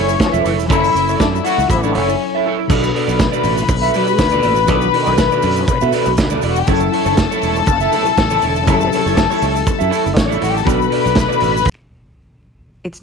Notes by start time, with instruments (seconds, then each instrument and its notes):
Already playing: fingered electric bass F#1, tine electric piano F#3 C#4 E4 A4, string section C#4 C#5, clean electric guitar E4
0.09 muted clean electric guitar stroke, shaker
0.19 muted clean electric guitar stroke, kick, snare, closed hi-hat, shaker
0.32 fingered electric bass E1, clean electric guitar E4 A4 E5, shaker
0.44 fingered electric bass F#1, clean electric guitar E4 A4 C#5, open hi-hat, shaker
0.58 fingered electric bass E1, muted clean electric guitar stroke, shaker
0.68 fingered electric bass F#1, tine electric piano F#3 C#4 E4 A4, clean electric guitar E4 A4 C#5, string section E4 E5, kick, closed hi-hat, shaker
0.84 shaker
0.95 fingered electric bass F#1, muted clean electric guitar stroke, open hi-hat, shaker
1.09 clean electric guitar E4 A4 C#5, shaker
1.18 fingered electric bass F#2, string section D4 D5, kick, snare, closed hi-hat, shaker
1.32 string section E4 E5, muted clean electric guitar stroke, shaker
1.44 clean electric guitar E4 A4 C#5, string section F#4 F#5, open hi-hat, shaker
1.58 fingered electric bass C#2, muted clean electric guitar stroke, shaker
1.70 fingered electric bass A1, string section E4 E5, muted clean electric guitar stroke, kick, closed hi-hat, shaker
1.82 string section D4 D5, clean electric guitar E4 A4 C#5, shaker
1.94 fingered electric bass F#1, string section C#4 C#5, clean electric guitar E4 A4 C#5, open hi-hat
2.08 muted clean electric guitar stroke, shaker
2.21 muted clean electric guitar stroke
2.35 clean electric guitar E4 A4 E5
2.46 clean electric guitar E4 A4 C#5
2.58 muted clean electric guitar stroke
2.68 fingered electric bass B1, tine electric piano B2 B3 D4 A4, clean electric guitar F#4 A4 D5, string section B4 B5, kick, crash, shaker
2.83 muted clean electric guitar stroke, shaker
2.94 clean electric guitar F#4 A4 D5, open hi-hat
3.07 fingered electric bass B1, clean electric guitar F#4 A4 D5, shaker
3.19 muted clean electric guitar stroke, kick, snare, closed hi-hat, shaker
3.32 clean electric guitar F#4 A4 D5, shaker
3.43 fingered electric bass A1, clean electric guitar F#4 A4 D5, open hi-hat, shaker
3.57 muted clean electric guitar stroke, shaker
3.68 fingered electric bass B1, muted clean electric guitar stroke, kick, closed hi-hat, shaker
3.82 clean electric guitar F#4 A4 E5, shaker
3.94 clean electric guitar F#4 A4 D5, open hi-hat, shaker
4.07 muted clean electric guitar stroke, shaker
4.18 fingered electric bass D2, muted clean electric guitar stroke, kick, snare, closed hi-hat, shaker
4.31 clean electric guitar F#4 A4 D5, shaker
4.43 fingered electric bass A1, clean electric guitar F#4 A4 D5, open hi-hat, shaker
4.56 muted clean electric guitar stroke, shaker
4.67 fingered electric bass B1, tine electric piano B2 B3 D4 B4, clean electric guitar F#4 A4 D5, kick, closed hi-hat, shaker
4.81 muted clean electric guitar stroke, shaker
4.94 clean electric guitar F#4 A4 D5, open hi-hat
5.06 fingered electric bass B1, clean electric guitar F#4 A4 D5, shaker
5.17 muted clean electric guitar stroke, kick, snare, closed hi-hat, shaker
5.31 clean electric guitar F#4 A4 D5, shaker
5.42 fingered electric bass F#2, clean electric guitar F#4 A4 D5, open hi-hat, shaker
5.56 muted clean electric guitar stroke, shaker
5.67 muted clean electric guitar stroke, kick, closed hi-hat, shaker
5.81 fingered electric bass B2, clean electric guitar F#4 A4 E5, shaker
5.92 clean electric guitar F#4 A4 D5, open hi-hat, shaker
6.06 fingered electric bass B1, muted clean electric guitar stroke, shaker
6.17 fingered electric bass D2, muted clean electric guitar stroke, kick, snare, closed hi-hat, shaker
6.30 clean electric guitar F#4 A4 D5, shaker
6.34 string section D4 D5
6.42 fingered electric bass E1, string section E4 E5, clean electric guitar F#4 A4 D5, open hi-hat, shaker
6.51 string section F#4 F#5
6.56 string section G4 G5, muted clean electric guitar stroke, shaker
6.67 fingered electric bass F#1, tine electric piano F#3 C#4 E4 A4, clean electric guitar E4 A4 C#5, string section A4 A5, kick, closed hi-hat, shaker
6.80 muted clean electric guitar stroke, shaker
6.92 clean electric guitar E4 A4 C#5, open hi-hat
7.05 fingered electric bass F#1, clean electric guitar E4 A4 C#5, shaker
7.17 muted clean electric guitar stroke, kick, snare, closed hi-hat, shaker
7.31 clean electric guitar E4 A4 C#5, shaker
7.41 fingered electric bass E1, clean electric guitar E4 A4 C#5, open hi-hat, shaker
7.56 muted clean electric guitar stroke, shaker
7.66 fingered electric bass F#1, muted clean electric guitar stroke, kick, closed hi-hat, shaker
7.80 clean electric guitar E4 A4 E5, shaker
7.92 clean electric guitar E4 A4 C#5, open hi-hat, shaker
8.06 muted clean electric guitar stroke, shaker
8.17 fingered electric bass A1, muted clean electric guitar stroke, kick, snare, closed hi-hat, shaker
8.30 clean electric guitar E4 A4 C#5, shaker
8.42 fingered electric bass E1, clean electric guitar E4 A4 C#5, open hi-hat, shaker
8.56 muted clean electric guitar stroke, shaker
8.66 fingered electric bass F#1, tine electric piano F#3 C#4 E4 G4, clean electric guitar E4 A4 C#5, kick, closed hi-hat, shaker
8.75 tine electric piano A4
8.80 muted clean electric guitar stroke, shaker
8.93 clean electric guitar E4 A4 C#5, open hi-hat, shaker
9.06 fingered electric bass F#1, clean electric guitar E4 A4 C#5, shaker
9.17 muted clean electric guitar stroke, kick, snare, closed hi-hat, shaker
9.30 clean electric guitar E4 A4 C#5, shaker
9.42 fingered electric bass C#2, clean electric guitar E4 A4 C#5, open hi-hat, shaker
9.54 muted clean electric guitar stroke, shaker
9.66 muted clean electric guitar stroke, kick, closed hi-hat, shaker
9.79 fingered electric bass F#2, clean electric guitar E4 A4 E5, shaker
9.90 clean electric guitar E4 A4 C#5, open hi-hat, shaker
10.04 fingered electric bass F#1, muted clean electric guitar stroke, shaker
10.14 fingered electric bass A1, string section C#4 C#5, muted clean electric guitar stroke, kick, snare, closed hi-hat, shaker
10.25 string section D4 D5, clean electric guitar C#5
10.29 clean electric guitar E4 A4, string section E4, shaker
10.33 string section E5
10.41 fingered electric bass A1, clean electric guitar E4 A4 C#5, string section F#4 F#5, open hi-hat, shaker
10.50 string section G4 G5
10.55 string section A4 A5, muted clean electric guitar stroke, shaker
10.65 fingered electric bass B1, tine electric piano B2 B3 D4 A4, clean electric guitar F#4 A4 D5, string section B4 B5, kick, closed hi-hat
10.69 shaker
10.79 muted clean electric guitar stroke, shaker
10.90 clean electric guitar F#4 A4 D5, open hi-hat
11.04 fingered electric bass B1, clean electric guitar F#4 A4 D5, shaker
11.15 muted clean electric guitar stroke, kick, snare, closed hi-hat, shaker
11.28 clean electric guitar F#4 A4 D5, shaker
11.40 fingered electric bass A1, clean electric guitar F#4 A4 D5, open hi-hat, shaker
11.54 muted clean electric guitar stroke, shaker
11.64 fingered electric bass B1, muted clean electric guitar stroke, kick, closed hi-hat